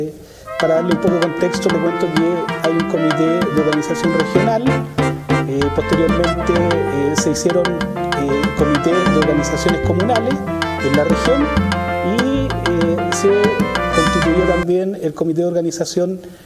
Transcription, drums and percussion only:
0.60 high conga soft
0.60 high timbale medium
0.76 high conga soft
0.91 high conga medium
0.91 high timbale medium
1.07 high conga medium
1.22 high conga soft
1.22 high timbale medium
1.39 high conga soft
1.54 high conga medium
1.54 high timbale medium
1.70 high conga medium
1.70 high timbale medium
1.86 high conga soft
2.01 high conga soft
2.16 high conga medium
2.16 high timbale medium
2.33 high conga soft
2.48 high conga soft
2.48 high timbale medium
2.64 high conga soft
2.64 high timbale medium
2.79 high conga medium
2.79 high timbale medium
3.11 high conga soft
3.11 high timbale medium
3.26 high conga soft
3.41 high conga medium
3.41 high timbale medium
3.57 high conga medium
3.73 high conga soft
3.73 high timbale medium
3.89 high conga soft
4.04 high conga medium
4.04 high timbale medium
4.20 high conga medium
4.20 high timbale medium
4.35 low conga medium
4.35 high timbale medium
4.67 low conga medium
4.67 high timbale medium
4.98 low conga medium
4.98 high timbale medium
5.30 low conga medium
5.30 high timbale medium
5.61 high conga soft
5.61 high timbale medium
5.77 high conga soft
5.93 high conga medium
5.93 high timbale medium
6.09 high conga medium
6.24 high conga soft
6.24 high timbale medium
6.40 high conga soft
6.55 high conga medium
6.55 high timbale medium
6.55 low timbale medium
6.71 high timbale medium
6.87 high conga soft
7.02 high conga soft
7.18 high conga medium
7.18 high timbale medium
7.34 high conga soft
7.50 high conga soft
7.50 high timbale medium
7.65 high conga soft
7.65 high timbale medium
7.80 high conga medium
7.80 high timbale medium
8.12 high conga soft
8.12 high timbale medium
8.28 high conga soft
8.43 high conga medium
8.43 high timbale medium
8.59 high conga medium
8.75 high conga soft
8.75 high timbale medium
8.90 high conga soft
9.06 high conga medium
9.06 high timbale medium
9.06 low timbale medium
9.22 high timbale medium
9.38 high conga soft
9.54 high conga soft
9.69 high conga medium
9.69 high timbale medium
9.85 high conga soft
10.00 high conga soft
10.00 high timbale medium
10.16 high conga soft
10.16 high timbale medium
10.31 high conga medium
10.31 high timbale medium
10.62 high conga soft
10.62 high timbale medium
10.79 high conga soft
10.94 high conga medium
10.94 high timbale medium
11.10 high conga medium
11.25 high conga soft
11.25 high timbale medium
11.42 high conga soft
11.56 high conga medium
11.56 high timbale medium
11.72 high timbale medium
11.87 high conga soft
12.03 high conga soft
12.18 high conga medium
12.18 high timbale medium
12.34 high conga soft
12.50 high conga soft
12.50 high timbale medium
12.66 high conga soft
12.66 high timbale medium
12.81 high conga medium
12.81 high timbale medium
13.12 high conga soft
13.12 high timbale medium
13.29 high conga soft
13.44 high conga medium
13.44 high timbale medium
13.60 high conga medium
13.75 high conga soft
13.75 high timbale medium
13.92 high conga soft
14.06 high conga medium
14.06 high timbale medium
14.22 high timbale medium
14.39 high conga soft
14.54 high conga soft

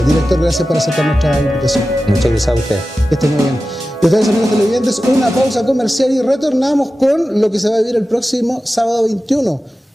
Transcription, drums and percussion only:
0.09 snare loud
0.09 closed hi-hat medium
0.50 closed hi-hat medium
0.73 snare soft
0.92 closed hi-hat medium
1.13 kick medium
1.33 closed hi-hat medium
1.74 snare loud
1.74 closed hi-hat medium
1.97 closed hi-hat soft
2.15 snare soft
2.15 closed hi-hat medium
2.37 closed hi-hat soft
2.56 open hi-hat medium
2.97 kick medium
2.97 closed hi-hat medium
3.22 snare soft
3.39 snare loud
3.39 closed hi-hat medium
3.60 closed hi-hat soft
3.80 closed hi-hat medium
4.02 closed hi-hat soft
4.21 snare medium
4.21 closed hi-hat medium
4.32 snare medium
4.32 closed hi-hat medium
4.44 snare medium
4.44 closed hi-hat medium
4.52 snare medium
4.52 closed hi-hat medium
4.61 closed hi-hat medium
4.84 closed hi-hat soft
5.03 snare medium
5.03 closed hi-hat medium
5.13 snare loud
5.13 closed hi-hat medium
5.25 snare medium
5.25 closed hi-hat medium
5.33 snare medium
5.33 closed hi-hat medium
5.44 closed hi-hat medium

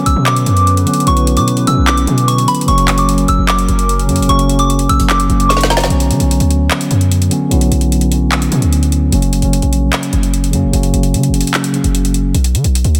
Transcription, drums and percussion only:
0.06 closed hi-hat medium
0.26 clap loud
0.26 closed hi-hat medium
0.36 closed hi-hat medium
0.46 closed hi-hat medium
0.57 closed hi-hat medium
0.67 closed hi-hat medium
0.77 closed hi-hat medium
0.87 closed hi-hat medium
0.94 closed hi-hat medium
1.00 closed hi-hat medium
1.07 closed hi-hat medium
1.17 closed hi-hat medium
1.27 closed hi-hat medium
1.37 closed hi-hat medium
1.48 closed hi-hat medium
1.57 closed hi-hat medium
1.67 closed hi-hat medium
1.87 clap loud
1.87 closed hi-hat medium
1.98 closed hi-hat medium
2.07 closed hi-hat medium
2.18 closed hi-hat soft
2.28 closed hi-hat medium
2.38 closed hi-hat medium
2.48 closed hi-hat medium
2.55 closed hi-hat medium
2.61 closed hi-hat medium
2.68 closed hi-hat medium
2.78 closed hi-hat medium
2.88 clap loud
2.88 closed hi-hat medium
2.98 closed hi-hat medium
3.09 closed hi-hat medium
3.18 closed hi-hat medium
3.28 closed hi-hat medium
3.49 clap loud
3.49 closed hi-hat medium
3.59 closed hi-hat medium
3.69 closed hi-hat medium
3.79 closed hi-hat medium
3.89 closed hi-hat medium
3.99 closed hi-hat medium
4.09 closed hi-hat medium
4.16 closed hi-hat medium
4.22 closed hi-hat medium
4.29 closed hi-hat medium
4.39 closed hi-hat medium
4.49 closed hi-hat medium
4.59 closed hi-hat medium
4.70 closed hi-hat medium
4.79 closed hi-hat medium
4.89 closed hi-hat medium
4.89 open hi-hat medium
5.00 closed hi-hat medium
5.10 clap loud
5.10 closed hi-hat medium
5.20 closed hi-hat medium
5.30 closed hi-hat medium
5.40 closed hi-hat medium
5.50 snare medium
5.50 closed hi-hat medium
5.57 snare medium
5.57 closed hi-hat medium
5.63 snare medium
5.70 snare medium
5.70 closed hi-hat medium
5.77 snare loud
5.77 closed hi-hat medium
5.84 snare loud
5.90 closed hi-hat medium
6.00 closed hi-hat medium
6.11 closed hi-hat medium
6.20 closed hi-hat medium
6.31 closed hi-hat medium
6.40 closed hi-hat medium
6.51 closed hi-hat medium
6.71 clap loud
6.71 closed hi-hat medium
6.81 closed hi-hat medium
6.91 closed hi-hat medium
7.01 closed hi-hat soft
7.12 closed hi-hat medium
7.22 closed hi-hat medium
7.31 closed hi-hat medium
7.51 closed hi-hat medium
7.61 closed hi-hat medium
7.72 closed hi-hat medium
7.81 closed hi-hat medium
7.92 closed hi-hat medium
8.01 closed hi-hat medium
8.12 closed hi-hat medium
8.32 clap loud
8.32 closed hi-hat medium
8.42 closed hi-hat medium
8.52 closed hi-hat medium
8.62 closed hi-hat medium
8.73 closed hi-hat medium
8.83 closed hi-hat medium
8.92 closed hi-hat medium
9.12 closed hi-hat medium
9.22 closed hi-hat medium
9.33 closed hi-hat medium
9.42 closed hi-hat medium
9.53 closed hi-hat medium
9.62 closed hi-hat medium
9.73 closed hi-hat medium
9.93 clap loud
9.93 closed hi-hat medium
10.03 closed hi-hat medium
10.13 closed hi-hat medium
10.23 closed hi-hat soft
10.34 closed hi-hat medium
10.44 closed hi-hat medium
10.53 closed hi-hat medium
10.73 closed hi-hat medium
10.83 closed hi-hat medium
10.94 closed hi-hat medium
11.03 closed hi-hat medium
11.14 closed hi-hat medium
11.23 closed hi-hat medium
11.34 closed hi-hat medium
11.41 closed hi-hat medium
11.47 closed hi-hat medium
11.54 clap loud
11.54 closed hi-hat medium
11.64 closed hi-hat medium
11.74 closed hi-hat medium
11.84 closed hi-hat medium
11.95 closed hi-hat medium
12.05 closed hi-hat medium
12.14 closed hi-hat medium
12.35 closed hi-hat medium
12.44 closed hi-hat medium
12.55 closed hi-hat medium
12.64 closed hi-hat medium
12.75 closed hi-hat medium
12.84 closed hi-hat medium
12.95 closed hi-hat medium

